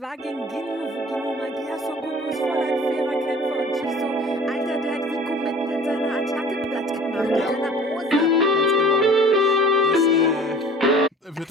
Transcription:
0.18 2.00 C#4 medium
0.18 1.99 E4 medium
0.18 2.00 G4 medium
0.18 2.00 A4 medium
2.02 2.33 C#4 soft
2.02 2.32 D#4 soft
2.02 2.32 G4 soft
2.02 2.32 A#4 soft
2.32 3.83 C4 medium
2.32 3.81 D4 medium
2.32 3.82 F#4 medium
2.32 3.83 A4 medium
3.82 7.19 B3 soft
3.82 7.25 D4 medium
3.82 7.27 E4 medium
3.82 7.44 G#4 medium
7.17 7.40 A3 medium
7.17 7.42 B3 medium
7.23 7.43 C4 medium
7.23 7.45 D4 medium
7.28 7.46 E4 medium
7.28 7.47 F4 medium
7.35 7.47 G4 medium
7.35 7.48 A4 medium
7.40 7.51 B4 medium
7.40 7.53 C5 soft
7.46 11.08 B3 medium
7.46 11.08 C#4 medium
7.46 11.08 G4 medium
7.46 11.08 A4 medium
7.46 7.54 D5 soft
8.13 8.40 E4 medium
8.40 8.99 G4 medium
9.02 9.31 A4 medium
9.34 9.91 G4 medium
9.95 10.22 E4 medium
10.83 11.08 C#4 medium
10.83 11.08 A4 medium

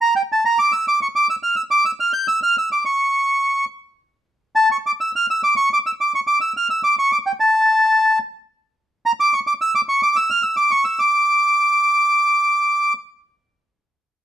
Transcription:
0.01 0.14 A#5 medium
0.16 0.22 G5 medium
0.32 0.44 A5 medium
0.45 0.59 A#5 medium
0.59 0.72 D6 medium
0.72 0.86 E6 medium
0.88 1.00 D6 medium
1.02 1.08 C#6 medium
1.16 1.27 D6 medium
1.30 1.36 E6 medium
1.43 1.55 F6 medium
1.56 1.62 E6 medium
1.71 1.85 D6 loud
1.86 1.91 E6 medium
2.00 2.12 F6 medium
2.13 2.27 G6 loud
2.28 2.40 E6 loud
2.43 2.56 F6 loud
2.58 2.69 E6 medium
2.72 2.83 D6 medium
2.85 3.65 C#6 medium
4.56 4.69 A5 medium
4.72 4.77 C#6 medium
4.86 4.92 D6 medium
5.01 5.11 E6 medium
5.16 5.26 F6 medium
5.30 5.42 E6 medium
5.44 5.54 D6 medium
5.57 5.69 C#6 medium
5.73 5.78 D6 medium
5.86 5.92 E6 medium
6.01 6.12 D6 medium
6.15 6.20 C#6 medium
6.27 6.39 D6 medium
6.41 6.53 E6 medium
6.57 6.68 F6 medium
6.70 6.82 E6 medium
6.84 6.95 D6 medium
6.99 7.11 C#6 loud
7.12 7.18 D6 medium
7.26 7.32 G5 medium
7.40 8.19 A5 medium
9.06 9.12 A#5 loud
9.20 9.34 D6 loud
9.34 9.40 C#6 medium
9.47 9.53 D6 medium
9.61 9.74 E6 loud
9.75 9.81 D6 medium
9.89 10.01 C#6 medium
10.03 10.17 D6 medium
10.16 10.30 E6 loud
10.30 10.43 F6 loud
10.43 10.56 E6 medium
10.57 10.71 D6 medium
10.71 10.84 C#6 medium
10.85 10.99 E6 medium
10.99 12.93 D6 medium

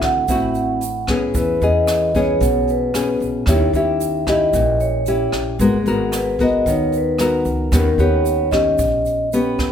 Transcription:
0.00 0.25 D2 medium
0.00 0.27 D3 soft
0.00 0.25 C4 medium
0.00 0.25 E4 soft
0.00 0.25 F#4 medium
0.00 1.05 F#5 medium
0.00 kick medium
0.00 cross-stick medium
0.00 closed hi-hat soft
0.00 shaker soft
0.28 1.05 A1 medium
0.28 1.33 A2 soft
0.28 0.82 C4 medium
0.28 0.82 E4 medium
0.28 0.83 F#4 soft
0.28 kick soft
0.28 closed hi-hat soft
0.28 shaker medium
0.54 closed hi-hat soft
0.54 shaker soft
0.81 closed hi-hat soft
0.81 shaker medium
1.07 1.33 D2 medium
1.07 1.61 B3 medium
1.07 1.62 C#4 medium
1.07 1.62 G#4 medium
1.07 kick soft
1.07 cross-stick medium
1.07 closed hi-hat soft
1.07 shaker soft
1.34 1.60 E2 loud
1.34 2.39 E3 soft
1.34 1.63 B4 medium
1.34 kick soft
1.34 closed hi-hat soft
1.34 shaker medium
1.61 2.37 E2 medium
1.61 2.11 B3 soft
1.61 2.11 C#4 medium
1.61 2.12 G#4 medium
1.61 2.17 D#5 medium
1.61 closed hi-hat soft
1.61 shaker soft
1.87 cross-stick medium
1.87 closed hi-hat soft
1.87 shaker medium
2.15 2.91 B3 medium
2.15 2.91 C#4 medium
2.15 2.91 G#4 medium
2.15 2.71 C#5 medium
2.15 kick medium
2.15 closed hi-hat soft
2.15 shaker soft
2.40 3.17 B1 medium
2.40 3.45 B2 medium
2.40 kick medium
2.40 closed hi-hat soft
2.40 shaker medium
2.67 3.19 B4 medium
2.67 closed hi-hat soft
2.67 shaker soft
2.94 3.46 B3 soft
2.94 3.46 C#4 medium
2.94 3.46 G#4 soft
2.94 cross-stick medium
2.94 closed hi-hat soft
2.94 shaker medium
3.20 3.46 A#1 medium
3.20 closed hi-hat soft
3.20 shaker soft
3.46 3.72 D#2 medium
3.46 4.52 D#3 soft
3.46 3.71 C#4 medium
3.46 3.71 E4 soft
3.46 3.71 G4 medium
3.46 3.60 C#5 medium
3.46 kick soft
3.46 cross-stick medium
3.46 closed hi-hat soft
3.46 shaker medium
3.73 4.50 D#2 medium
3.73 4.24 C#4 medium
3.73 4.24 E4 medium
3.73 4.24 G4 medium
3.73 4.25 E5 medium
3.73 closed hi-hat soft
3.73 shaker soft
4.00 closed hi-hat soft
4.00 shaker medium
4.27 5.03 C#4 medium
4.27 5.04 E4 medium
4.27 5.03 G4 medium
4.27 4.82 D#5 medium
4.27 kick soft
4.27 cross-stick medium
4.27 closed hi-hat soft
4.27 shaker soft
4.53 5.30 A#1 medium
4.53 5.58 A#2 medium
4.53 kick medium
4.53 closed hi-hat soft
4.53 shaker medium
4.80 5.30 C#5 medium
4.80 closed hi-hat soft
4.80 shaker soft
5.06 5.59 C#4 medium
5.06 5.59 E4 medium
5.06 5.59 G4 medium
5.06 closed hi-hat soft
5.06 shaker medium
5.32 5.58 A#1 medium
5.32 cross-stick medium
5.32 closed hi-hat soft
5.32 shaker soft
5.59 5.84 G#1 medium
5.59 6.64 G#3 medium
5.59 5.76 B3 soft
5.59 5.76 F#4 soft
5.59 5.77 A#4 medium
5.59 kick medium
5.59 closed hi-hat soft
5.59 shaker medium
5.85 6.62 G#1 medium
5.85 6.36 B3 medium
5.85 6.36 F#4 medium
5.85 6.36 A#4 medium
5.85 closed hi-hat soft
5.85 shaker soft
6.12 cross-stick soft
6.12 closed hi-hat soft
6.12 shaker medium
6.16 6.42 B4 medium
6.39 7.16 B3 medium
6.39 7.16 F#4 medium
6.39 7.16 A#4 medium
6.39 kick medium
6.39 closed hi-hat soft
6.39 shaker soft
6.43 6.69 D#5 medium
6.66 7.42 D#2 medium
6.66 7.70 D#3 medium
6.66 6.95 C#5 medium
6.66 kick medium
6.66 closed hi-hat soft
6.66 shaker medium
6.92 closed hi-hat soft
6.92 shaker soft
6.97 7.45 B4 medium
7.18 7.71 B3 medium
7.18 7.71 F#4 medium
7.18 7.71 A#4 medium
7.18 cross-stick medium
7.18 closed hi-hat soft
7.18 shaker medium
7.45 7.70 C#2 medium
7.45 closed hi-hat soft
7.45 shaker soft
7.72 7.97 D#2 medium
7.72 8.76 D#3 medium
7.72 7.88 B3 medium
7.72 7.89 C#4 soft
7.72 7.89 G4 medium
7.72 8.01 A#4 medium
7.72 kick soft
7.72 cross-stick soft
7.72 closed hi-hat soft
7.72 shaker medium
7.98 8.74 D#2 medium
7.98 8.48 B3 medium
7.98 8.48 C#4 medium
7.98 8.48 G4 medium
7.98 8.54 C#5 medium
7.98 closed hi-hat soft
7.98 shaker soft
8.26 closed hi-hat soft
8.26 shaker medium
8.52 9.28 C#4 medium
8.52 9.28 G4 medium
8.52 9.28 D#5 medium
8.52 kick medium
8.52 cross-stick medium
8.52 closed hi-hat soft
8.52 shaker soft
8.79 9.55 A#1 medium
8.79 kick medium
8.79 closed hi-hat soft
8.79 shaker medium
9.05 closed hi-hat soft
9.05 shaker soft
9.33 9.71 B3 medium
9.33 9.71 C#4 medium
9.33 9.71 G4 medium
9.33 closed hi-hat soft
9.33 shaker medium
9.59 9.71 D#2 medium
9.59 kick soft
9.59 cross-stick medium
9.59 closed hi-hat soft
9.59 shaker soft

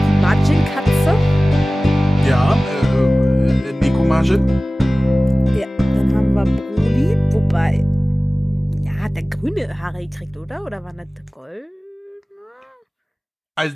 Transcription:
0.00 0.62 G1 medium
0.00 0.85 G2 medium
0.00 0.20 G3 medium
0.00 0.85 G3 medium
0.00 0.21 B3 medium
0.00 0.22 D4 medium
0.00 0.54 D4 medium
0.00 0.23 G4 medium
0.00 0.54 G4 medium
0.00 0.52 B4 medium
0.21 0.56 G3 medium
0.21 0.55 B3 medium
0.21 0.54 D4 medium
0.21 0.53 G4 medium
0.53 0.86 B3 medium
0.53 0.85 D4 soft
0.53 0.87 D4 medium
0.53 0.88 G4 medium
0.53 0.86 G4 medium
0.53 0.86 B4 medium
0.57 0.86 G3 medium
0.86 1.61 G1 medium
0.86 1.51 G2 medium
0.86 1.52 D3 medium
0.86 1.51 G3 medium
0.86 1.21 G3 medium
0.86 1.20 B3 medium
0.86 1.51 D4 medium
0.86 1.19 D4 medium
0.86 1.52 G4 medium
0.86 1.18 G4 medium
0.86 1.52 B4 medium
1.19 1.50 G3 soft
1.19 1.51 B3 medium
1.19 1.52 D4 medium
1.19 1.53 G4 medium
1.51 1.84 G3 medium
1.51 1.86 G3 medium
1.51 1.85 B3 medium
1.51 1.84 D4 medium
1.51 1.83 G4 medium
1.51 1.83 B4 medium
1.84 2.59 G1 medium
1.84 2.83 G3 medium
1.84 2.16 G3 medium
1.84 2.17 B3 medium
1.84 2.51 D4 medium
1.84 2.18 D4 medium
1.84 2.51 G4 medium
1.84 2.19 G4 medium
1.84 2.49 B4 medium
2.17 2.52 G3 medium
2.17 2.51 B3 medium
2.17 2.50 D4 medium
2.17 2.49 G4 medium
2.50 2.83 G3 soft
2.50 2.82 B3 medium
2.50 2.82 D4 medium
2.50 2.83 D4 soft
2.50 2.81 G4 medium
2.50 2.84 G4 soft
2.50 2.83 B4 medium
2.83 3.57 C2 medium
2.83 3.49 C3 medium
2.83 3.49 E3 medium
2.83 3.48 G3 medium
2.83 3.48 C4 medium
2.83 3.49 E4 medium
2.83 3.49 C5 medium
3.48 3.82 G3 medium
3.48 3.81 C4 medium
3.48 3.81 E4 medium
3.48 3.81 C5 medium
3.81 4.56 C2 medium
3.81 4.48 C3 medium
3.81 4.48 E3 medium
3.81 4.49 G3 medium
3.81 4.48 C4 medium
3.81 4.47 E4 medium
3.81 4.46 C5 medium
4.47 4.79 G3 soft
4.47 4.79 C4 soft
4.47 4.80 E4 soft
4.47 4.80 C5 soft
4.80 5.55 C2 medium
4.80 5.46 C3 medium
4.80 5.46 E3 medium
4.80 5.45 G3 medium
4.80 5.46 C4 medium
4.80 5.46 E4 medium
4.80 5.47 C5 medium
5.46 5.79 G3 medium
5.46 5.78 C4 medium
5.46 5.78 E4 medium
5.46 5.78 C5 medium
5.79 6.54 C2 medium
5.79 6.46 C3 medium
5.79 6.46 E3 medium
5.79 6.46 G3 medium
5.79 6.45 C4 medium
5.79 6.45 E4 medium
5.79 6.44 C5 medium
6.45 6.76 G3 soft
6.45 6.79 C4 soft
6.45 6.79 E4 soft
6.45 6.79 C5 medium
6.77 11.27 G1 medium
6.77 11.30 G3 medium
6.77 11.33 D4 medium
6.82 11.36 G4 medium
6.82 11.38 B4 medium

